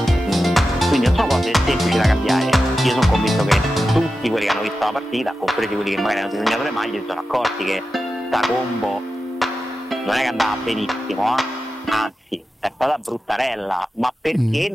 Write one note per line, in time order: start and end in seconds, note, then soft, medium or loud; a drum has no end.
0.07 0.19 F1 loud
0.07 0.42 C4 medium
0.07 0.42 F4 medium
0.07 0.42 A4 medium
0.07 0.42 F5 medium
0.07 kick loud
0.07 closed hi-hat medium
0.07 tambourine soft
0.32 0.54 F2 loud
0.32 open hi-hat loud
0.32 tambourine medium
0.44 0.78 C4 medium
0.44 0.78 F4 medium
0.44 0.78 A4 medium
0.44 0.78 F5 medium
0.44 closed hi-hat medium
0.44 tambourine soft
0.57 0.79 F1 medium
0.57 kick loud
0.57 clap loud
0.57 closed hi-hat medium
0.57 tambourine soft
0.69 closed hi-hat soft
0.81 0.92 F2 loud
0.81 1.10 C4 loud
0.81 1.10 F4 medium
0.81 1.10 A4 loud
0.81 1.10 A5 loud
0.81 open hi-hat loud
0.81 tambourine medium
0.94 closed hi-hat medium
0.94 tambourine soft
1.06 1.17 F1 loud
1.06 kick loud
1.06 closed hi-hat medium
1.06 tambourine soft
1.18 1.28 C4 medium
1.18 1.28 F4 medium
1.18 1.28 A4 medium
1.18 1.28 A5 loud
1.30 1.41 F2 medium
1.30 1.49 C4 medium
1.30 1.49 F4 medium
1.30 1.49 A4 medium
1.30 1.49 F5 medium
1.30 open hi-hat loud
1.30 tambourine medium
1.43 closed hi-hat medium
1.43 tambourine soft
1.55 1.77 F1 medium
1.55 kick loud
1.55 clap loud
1.55 closed hi-hat medium
1.55 tambourine soft
1.67 1.89 C4 medium
1.67 1.89 F4 medium
1.67 1.89 A4 medium
1.67 1.89 F5 medium
1.67 closed hi-hat soft
1.80 2.02 F2 medium
1.80 open hi-hat loud
1.80 tambourine medium
1.92 2.01 C4 medium
1.92 2.01 F4 medium
1.92 2.01 A4 medium
1.92 2.01 G5 loud
1.92 closed hi-hat medium
1.92 tambourine soft
2.04 2.15 C2 loud
2.04 2.38 C4 medium
2.04 2.38 E4 medium
2.04 2.38 G4 medium
2.04 2.38 E5 medium
2.04 kick loud
2.04 closed hi-hat medium
2.04 tambourine soft
2.29 2.51 C3 loud
2.29 open hi-hat loud
2.29 tambourine medium
2.41 2.75 C4 medium
2.41 2.75 E4 medium
2.41 2.75 G4 medium
2.41 2.75 E5 medium
2.41 closed hi-hat medium
2.41 tambourine soft
2.53 2.75 C2 loud
2.53 kick loud
2.53 clap loud
2.53 closed hi-hat medium
2.53 tambourine soft
2.66 closed hi-hat soft
2.78 2.89 C3 loud
2.78 3.01 C4 medium
2.78 3.01 E4 medium
2.78 3.01 G4 medium
2.78 3.01 A5 loud
2.78 open hi-hat loud
2.78 tambourine medium
2.90 closed hi-hat medium
2.90 tambourine soft
3.03 3.14 A1 loud
3.03 kick loud
3.03 clap medium
3.03 closed hi-hat medium
3.03 high tom medium
3.03 tambourine soft
3.15 3.25 C#4 medium
3.15 3.25 E4 medium
3.15 3.25 A4 medium
3.15 3.25 A5 loud
3.15 high tom medium
3.27 3.38 A2 medium
3.27 3.45 C#4 medium
3.27 3.45 E4 medium
3.27 3.45 A4 medium
3.27 3.45 E5 medium
3.27 open hi-hat loud
3.27 high tom medium
3.27 tambourine medium
3.40 closed hi-hat medium
3.40 mid tom medium
3.40 tambourine soft
3.52 3.63 A1 medium
3.52 kick loud
3.52 clap loud
3.52 closed hi-hat medium
3.52 mid tom medium
3.52 tambourine soft
3.64 3.86 C#4 medium
3.64 3.86 E4 medium
3.64 3.86 A4 medium
3.64 3.86 E5 medium
3.64 closed hi-hat soft
3.64 mid tom medium
3.76 3.98 A2 medium
3.76 mid tom loud
3.76 open hi-hat loud
3.76 tambourine medium
3.88 3.98 C#4 medium
3.88 3.98 E4 medium
3.88 3.98 A4 medium
3.88 3.98 G5 loud
3.88 closed hi-hat medium
3.88 mid tom medium
3.88 tambourine soft
4.01 5.95 D4 medium
4.01 5.95 E4 medium
4.01 5.95 A4 medium
4.01 5.95 E5 medium
4.50 clap medium
5.49 clap medium
5.97 7.92 D4 medium
5.97 7.92 F4 medium
5.97 7.92 A#4 medium
5.97 7.92 F5 medium
6.47 clap medium
7.45 clap medium
7.94 9.88 C4 medium
7.94 9.88 F4 medium
7.94 9.88 A4 medium
7.94 9.88 F5 medium
8.44 clap medium
9.42 clap medium
9.91 11.85 C4 medium
9.91 11.85 E4 medium
9.91 11.85 G4 medium
9.91 11.85 E5 medium
10.40 clap medium
10.90 clap medium
11.39 clap medium
11.88 12.11 D4 medium
11.88 12.11 E4 medium
11.88 12.11 A4 medium
11.88 12.11 E5 medium